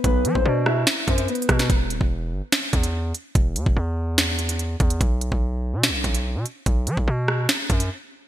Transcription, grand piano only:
\new Staff \with { instrumentName = "Grand piano" } { \time 4/4 \key b \phrygian \tempo 4 = 145 <b b'>8. <c' c''>16 <d' d''>8 <e' e''>4 <c' c''>8 <b b'>4 | r1 | r1 | r1 |
r1 | }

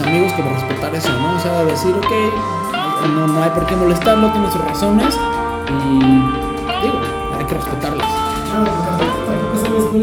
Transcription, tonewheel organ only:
\new Staff \with { instrumentName = "Tonewheel organ" } { \time 6/8 \key c \mixolydian \tempo 4. = 60 << { c'''2.~ | c'''2. | d'''2.~ | d'''2.~ |
d'''2. | } \\ { <g' e''>2.~ | <g' e''>2. | <bes g''>2.~ | <bes g''>2. |
<a' f''>2. | } >> }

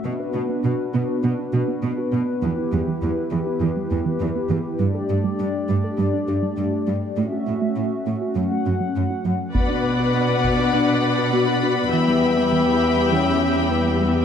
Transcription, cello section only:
\new Staff \with { instrumentName = "Cello section" } { \clef bass \time 4/4 \key b \minor \tempo 4 = 101 b,8 b,8 b,8 b,8 b,8 b,8 b,8 b,8 | e,8 e,8 e,8 e,8 e,8 e,8 e,8 e,8 | g,8 g,8 g,8 g,8 g,8 g,8 g,8 g,8 | a,8 a,8 a,8 a,8 fis,8 fis,8 fis,8 fis,8 |
b,1 | e,1 | }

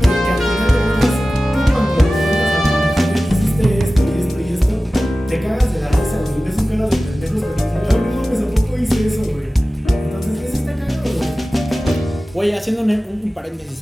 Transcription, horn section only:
\new Staff \with { instrumentName = "Horn section" } { \time 6/8 \key ees \major \tempo 4. = 61 << { c''8 bes'4 aes'8. bes'16 c''8 | d''2~ d''8 r8 | r2. | r2. |
r2. | r2. | r2. | } \\ { <f' aes'>8 <d' f'>4 <c' d'>4. | <f' g'>2~ <f' g'>8 r8 | r2. | r2. |
r2. | r2. | r2. | } >> }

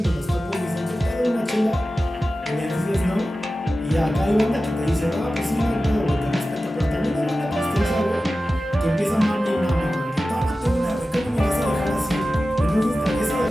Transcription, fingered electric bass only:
\new Staff \with { instrumentName = "Fingered electric bass" } { \clef bass \time 4/4 \key f \major \tempo 4 = 124 r1 | r1 | d,8 d,4.~ d,16 f,8 d,8. c,8 | d,8 c,8 r4 r16 d,8 d8. f,8 |
f,4 f,8 r8 f,8 r16 f,8 r8 f,16 | f8 r8 f,8 r8 f8 r8. a,16 d,8~ | d,4 d,8 r8 d,8 r16 d,8 r8 d,16 | }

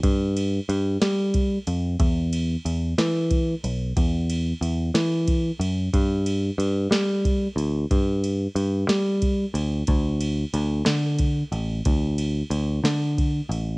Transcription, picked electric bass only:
\new Staff \with { instrumentName = "Picked electric bass" } { \clef bass \time 6/8 \key g \major \tempo 4. = 61 g,4 g,8 g4 f,8 | e,4 e,8 e4 b,,8 | e,4 e,8 e4 fis,8 | g,4 g,8 g4 d,8 |
g,4 g,8 g4 d,8 | d,4 d,8 d4 a,,8 | d,4 d,8 d4 a,,8 | }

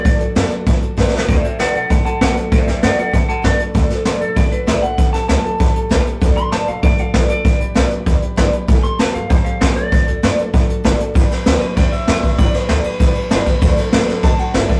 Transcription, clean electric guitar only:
\new Staff \with { instrumentName = "Clean electric guitar" } { \time 4/4 \key d \major \tempo 4 = 195 d''2~ d''8 r4. | <c'' e''>8 <c'' e''>8 <d'' fis''>8 <d'' fis''>8 <fis'' a''>8 <fis'' a''>8 fis''8 r8 | <c'' e''>8 <c'' e''>8 <d'' fis''>8 <d'' fis''>8 <fis'' a''>8 <fis'' a''>8 d''8 r8 | r4. a'8 d''8 b'8 e''8 fis''8~ |
fis''8 a''8 a''2. | r8 c'''8 a''8 f''8 d''8 f''8 d''8 d''8~ | d''2~ d''8 r4. | r8 c'''8 a''8 f''8 c''8 f''8 c''8 d''8~ |
d''2~ d''8 r4. | r4. b'8 d''8 e''4. | d''8 b'8 a'8 b'8 b'2~ | b'4 r4 a''8 fis''8 e''8 d''8 | }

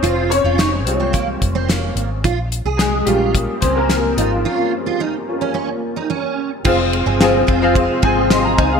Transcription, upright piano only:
\new Staff \with { instrumentName = "Upright piano" } { \time 4/4 \key f \minor \tempo 4 = 109 << { <c' c''>8 <des' des''>4 <c' c''>2 r8 | r4 <aes aes'>8 <g g'>4 <c' c''>16 <bes bes'>8. <f f'>8~ | <f f'>2. r4 | r2. <ees'' c'''>16 bes''16 <c'' aes''>16 <aes' f''>16 | } \\ { r4. <g aes f'>4. r4 | r4. <bes des' f'>2~ <bes des' f'>8 | <bes des' f'>4. <bes des' f'>8 r2 | <c' f' aes' c'' f''>8. r16 <c' f' aes' c'' aes''>8 r16 <c' f' aes' c'' f''>8 r16 <c' f' aes' c'' aes''>8. r8. | } >> }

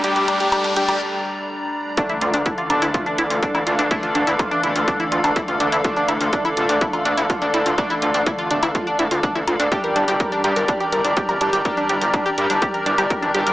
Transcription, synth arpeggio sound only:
\new Staff \with { instrumentName = "Synth arpeggio sound" } { \time 4/4 \key d \minor \tempo 4 = 124 g'16 g'16 d'16 g'16 g'16 d'16 g'16 g'16 r2 | d'16 e'16 f'16 d'16 e'16 f'16 d'16 e'16 f'16 d'16 e'16 f'16 d'16 e'16 f'16 d'16 | e'16 f'16 d'16 e'16 f'16 d'16 e'16 f'16 d'16 e'16 f'16 d'16 e'16 f'16 d'16 e'16 | f'16 d'16 e'16 f'16 d'16 e'16 f'16 d'16 e'16 f'16 d'16 e'16 f'16 d'16 e'16 f'16 |
d'16 e'16 f'16 d'16 e'16 f'16 d'16 e'16 f'16 d'16 e'16 f'16 d'16 e'16 f'16 d'16 | g'16 bes'16 d'16 g'16 bes'16 d'16 g'16 bes'16 d'16 g'16 bes'16 d'16 g'16 bes'16 d'16 g'16 | bes'16 d'16 g'16 bes'16 d'16 g'16 bes'16 d'16 g'16 bes'16 d'16 g'16 bes'16 d'16 g'16 bes'16 | }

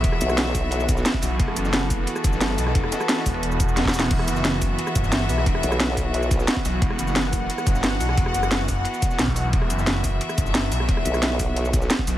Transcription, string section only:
\new Staff \with { instrumentName = "String section" } { \time 4/4 \key e \minor \tempo 4 = 177 << { e''1 | a'1~ | a'1 | e''1~ |
e''1 | fis''1~ | fis''1 | e''1~ |
e''1 | } \\ { <e b fis'>1~ | <e b fis'>1~ | <e b fis'>1~ | <e b fis'>1~ |
<e b fis'>1~ | <e b fis'>1~ | <e b fis'>1~ | <e b fis'>1~ |
<e b fis'>1 | } >> }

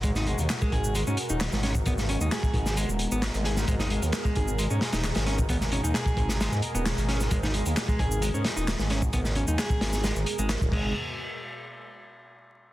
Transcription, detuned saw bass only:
\new Staff \with { instrumentName = "Detuned saw bass" } { \clef bass \time 4/4 \key gis \minor \tempo 4 = 132 gis,,8. dis,16 r8 gis,,8. gis,16 r16 dis,,8 gis,,8. | gis,,8. dis,16 r8 gis,,8. dis,,8 gis,,8 gis,,8. | gis,,8. dis,16 r8 gis,,8. gis,16 r16 dis,,8 gis,,8. | gis,,8. dis,16 r8 gis,,8. gis,16 r16 dis,,8 gis,,8. |
gis,,8. dis,16 r8 gis,,8. gis,16 r16 dis,,8 gis,,8. | gis,,8. dis,16 r8 gis,,8. gis,,16 r16 gis,,8 dis,,16 gis,,8 | r1 | }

